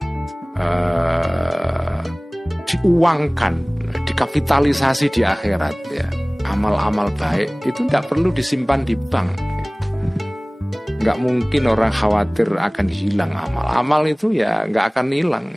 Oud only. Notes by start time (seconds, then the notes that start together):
0.01 A4
1.23 C#5
1.51 D5
2.05 B4
2.32 G4
2.50 A4
2.69 G4
3.95 A4
4.08 C#5
4.21 A4
4.48 G4
4.62 B4
4.75 C#5
4.85 B4 C#5
5.02 A4
5.16 B4
5.29 C#5
5.71 C#5
5.84 B4
6.12 C#5
6.39 A4
6.52 B4
6.80 C#5
6.93 B4
7.07 A4
7.20 B4
7.33 C#5
7.47 B4
7.62 A4
7.75 C#5
7.89 D5
8.03 C#5
8.17 B4
9.38 A4
9.65 G4
10.20 A4
10.73 B4
10.87 G4
11.00 A4
11.14 G4
11.28 F#4
11.41 A4
11.56 D4
11.69 G4
12.10 E4
13.19 B3
13.46 C#4
13.74 D4